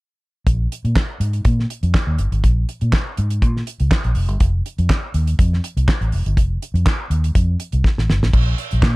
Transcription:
0.47 0.66 A#1 medium
0.47 kick loud
0.47 closed hi-hat medium
0.72 closed hi-hat medium
0.85 0.94 A#2 medium
0.85 closed hi-hat soft
0.96 kick loud
0.96 snare loud
0.96 clap medium
1.20 1.40 G#2 medium
1.20 closed hi-hat medium
1.33 closed hi-hat soft
1.45 1.65 A#2 medium
1.45 kick loud
1.45 closed hi-hat medium
1.60 snare soft
1.70 closed hi-hat medium
1.83 1.92 F2 medium
1.83 closed hi-hat soft
1.94 kick loud
1.94 snare loud
1.94 clap medium
2.07 2.16 D#2 medium
2.18 2.29 G1 medium
2.18 closed hi-hat medium
2.32 2.41 G#1 medium
2.32 closed hi-hat soft
2.44 2.63 A#1 medium
2.44 kick medium
2.44 closed hi-hat medium
2.69 closed hi-hat medium
2.81 2.91 A#2 medium
2.81 closed hi-hat soft
2.93 kick medium
2.93 snare loud
2.93 clap medium
3.17 3.43 G#2 medium
3.17 closed hi-hat medium
3.30 closed hi-hat medium
3.42 3.62 A#2 medium
3.42 kick medium
3.42 closed hi-hat medium
3.57 snare soft
3.67 closed hi-hat medium
3.80 3.89 C#2 medium
3.80 closed hi-hat soft
3.91 kick loud
3.91 snare loud
3.91 clap medium
4.04 4.14 A#1 medium
4.04 closed hi-hat soft
4.15 4.28 F1 medium
4.15 open hi-hat medium
4.28 4.38 G1 medium
4.28 closed hi-hat soft
4.40 4.60 F1 medium
4.40 kick medium
4.40 closed hi-hat medium
4.66 closed hi-hat medium
4.78 4.88 F2 medium
4.78 closed hi-hat soft
4.90 kick medium
4.90 snare loud
4.90 clap medium
5.14 5.34 D#2 medium
5.14 closed hi-hat medium
5.27 closed hi-hat soft
5.39 5.58 F2 loud
5.39 kick loud
5.39 closed hi-hat medium
5.53 snare soft
5.64 closed hi-hat medium
5.77 5.86 C2 medium
5.77 closed hi-hat soft
5.88 kick loud
5.88 snare loud
5.88 clap medium
6.01 6.10 A1 medium
6.01 closed hi-hat soft
6.12 6.23 F1 medium
6.12 open hi-hat medium
6.26 6.37 G1 medium
6.26 closed hi-hat soft
6.37 6.57 F1 loud
6.37 kick medium
6.37 closed hi-hat medium
6.62 closed hi-hat medium
6.74 6.83 F2 loud
6.74 closed hi-hat soft
6.86 kick loud
6.86 snare loud
6.86 clap loud
7.10 7.30 D#2 medium
7.10 closed hi-hat medium
7.24 closed hi-hat medium
7.35 7.55 F2 medium
7.35 kick loud
7.35 closed hi-hat medium
7.60 closed hi-hat medium
7.72 7.82 C2 medium
7.72 closed hi-hat soft
7.84 kick loud
7.84 snare medium
7.98 8.07 A1 medium
7.98 snare soft
8.10 8.20 G1 medium
8.10 snare medium
8.23 8.31 A1 medium
8.23 snare medium
8.33 8.53 A#1 medium
8.33 kick loud
8.33 crash medium
8.58 closed hi-hat medium
8.71 8.81 A#1 medium
8.71 closed hi-hat soft
8.82 8.96 A#2 medium
8.82 kick loud
8.82 snare loud
8.82 clap medium

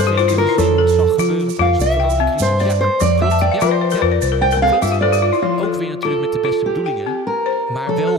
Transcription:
0.00 0.45 G2 medium
0.00 0.17 C4 medium
0.00 0.16 A4 medium
0.00 0.38 C5 medium
0.07 0.26 G4 medium
0.17 0.36 F4 medium
0.17 0.58 C5 medium
0.17 shaker soft
0.28 0.47 E4 medium
0.28 shaker medium
0.38 0.57 F4 medium
0.38 0.57 A#4 medium
0.49 0.67 E4 medium
0.58 1.06 F2 loud
0.58 0.99 F3 medium
0.58 1.15 A4 medium
0.58 shaker medium
0.78 1.39 A4 medium
0.89 shaker soft
0.98 shaker soft
1.19 1.50 F3 medium
1.19 1.58 F4 medium
1.19 shaker medium
1.40 shaker soft
1.49 shaker medium
1.59 1.75 F2 medium
1.59 1.79 F4 medium
1.59 1.81 F5 medium
1.79 2.27 C2 medium
1.79 2.43 E5 medium
1.79 shaker medium
1.90 shaker soft
2.00 2.60 G5 medium
2.10 shaker soft
2.20 2.60 C4 medium
2.39 2.87 G2 loud
2.39 2.62 C5 medium
2.39 shaker medium
2.59 3.01 C5 medium
2.59 2.81 D5 medium
2.59 shaker soft
2.70 shaker soft
2.81 3.01 C5 medium
3.00 3.48 F2 loud
3.00 3.41 F3 medium
3.00 3.20 D5 medium
3.00 shaker medium
3.22 3.40 E5 medium
3.30 3.50 A5 medium
3.30 shaker soft
3.41 3.62 D5 medium
3.41 3.60 G5 medium
3.52 3.70 F5 medium
3.61 3.93 F3 medium
3.61 4.01 F4 medium
3.61 4.05 C5 medium
3.61 3.80 E5 medium
3.61 shaker medium
3.71 3.90 D5 medium
3.81 4.00 C5 medium
3.90 4.10 A#4 medium
3.90 shaker medium
4.02 4.18 F2 medium
4.02 4.22 F4 medium
4.02 4.18 A#4 medium
4.02 4.21 C5 medium
4.12 4.30 D5 medium
4.22 4.70 C2 medium
4.22 4.41 C5 medium
4.22 shaker medium
4.32 4.51 A#4 medium
4.41 4.61 C5 medium
4.41 4.56 G5 loud
4.51 4.71 A#4 medium
4.51 shaker soft
4.57 4.62 G5 medium
4.62 5.03 C4 medium
4.62 4.81 A4 medium
4.62 4.82 F5 loud
4.72 4.91 G4 medium
4.82 5.30 G2 loud
4.82 5.01 F4 medium
4.82 5.00 E5 medium
4.82 shaker medium
4.92 5.11 G4 medium
4.92 shaker soft
5.01 5.21 A4 medium
5.01 5.43 C5 medium
5.01 5.39 D5 medium
5.13 5.32 G4 medium
5.13 shaker medium
5.22 5.41 F4 medium
5.33 5.52 E4 medium
5.33 shaker soft
5.42 5.84 F3 medium
5.42 6.05 F4 medium
5.63 6.24 A4 medium
6.03 6.43 F4 medium
6.03 6.61 A4 medium
6.45 6.65 F4 medium
6.66 7.22 G4 medium
6.86 7.47 G5 medium
7.06 7.47 C4 medium
7.27 7.89 A#4 medium
7.46 7.87 C5 medium
7.87 8.17 F3 medium
7.87 8.17 A4 medium
8.07 8.17 A4 medium

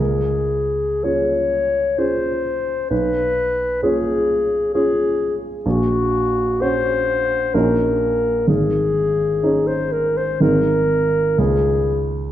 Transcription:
0.00 1.00 C#2 soft
0.00 1.05 G#4 soft
1.04 1.94 C#4 soft
1.04 1.95 F4 soft
1.04 1.95 G#4 soft
1.04 2.00 C#5 soft
1.98 2.87 C#4 soft
1.98 2.87 F4 soft
1.98 2.87 G#4 soft
1.98 2.90 C5 soft
2.90 3.80 B1 soft
2.90 3.80 B4 medium
3.82 4.70 C#4 soft
3.82 4.71 F4 soft
3.82 4.72 G#4 medium
3.82 4.71 G#4 soft
4.74 5.61 C#4 soft
4.74 5.61 F4 soft
4.74 5.36 G#4 medium
4.74 5.62 G#4 soft
5.65 6.58 A#1 soft
5.65 6.63 F#4 medium
6.61 7.50 C#4 soft
6.61 7.50 F#4 soft
6.61 7.56 C5 medium
7.54 8.45 A#1 soft
7.54 8.44 C#4 soft
7.54 8.45 D#4 soft
7.54 8.45 F#4 soft
7.54 8.48 A#4 soft
8.48 9.40 G#1 soft
8.48 9.69 G#4 medium
9.43 10.37 C#4 soft
9.43 10.37 D#4 soft
9.43 10.37 G#4 soft
9.67 9.94 C5 soft
9.92 10.18 A#4 soft
10.17 10.43 C5 soft
10.40 11.35 G#1 soft
10.40 11.34 C4 soft
10.40 11.34 D#4 soft
10.40 11.35 G#4 soft
10.40 11.41 A#4 soft
11.38 12.30 C#2 soft
11.38 12.06 G#4 soft

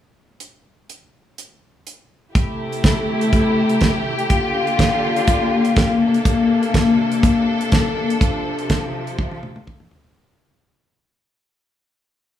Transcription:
0.40 closed hi-hat medium
0.89 closed hi-hat soft
1.38 closed hi-hat medium
1.87 closed hi-hat soft
2.34 4.28 C3 medium
2.34 4.27 A3 medium
2.34 4.27 E4 medium
2.34 5.97 G4 medium
2.34 kick loud
2.34 closed hi-hat medium
2.72 closed hi-hat soft
2.84 kick medium
2.84 snare medium
2.84 closed hi-hat medium
3.21 closed hi-hat soft
3.33 kick medium
3.33 closed hi-hat medium
3.69 closed hi-hat soft
3.80 kick medium
3.80 snare loud
3.80 closed hi-hat medium
4.19 closed hi-hat soft
4.28 5.98 D3 medium
4.28 8.17 A#3 medium
4.28 5.98 F4 medium
4.28 kick medium
4.28 closed hi-hat medium
4.67 closed hi-hat soft
4.79 kick medium
4.79 snare loud
4.79 closed hi-hat medium
5.16 closed hi-hat soft
5.27 kick loud
5.27 closed hi-hat medium
5.65 closed hi-hat soft
5.76 kick loud
5.76 snare loud
5.76 closed hi-hat medium
6.00 8.18 C3 medium
6.00 10.13 D4 medium
6.00 10.13 A4 medium
6.14 closed hi-hat soft
6.25 kick loud
6.25 closed hi-hat medium
6.63 closed hi-hat soft
6.74 kick medium
6.74 snare loud
6.74 closed hi-hat medium
7.12 closed hi-hat soft
7.23 kick loud
7.23 closed hi-hat medium
7.61 closed hi-hat soft
7.72 kick loud
7.72 snare loud
7.72 closed hi-hat medium
8.10 closed hi-hat soft
8.19 10.14 C3 medium
8.19 10.15 F3 medium
8.19 kick loud
8.19 closed hi-hat medium
8.59 closed hi-hat soft
8.70 kick loud
8.70 snare loud
8.70 closed hi-hat medium
9.07 closed hi-hat soft
9.19 kick loud
9.19 high tom medium
9.32 high tom soft
9.43 mid tom medium
9.56 mid tom medium
9.67 kick medium
9.67 mid tom medium
9.80 mid tom medium
9.91 floor tom medium
10.04 floor tom medium

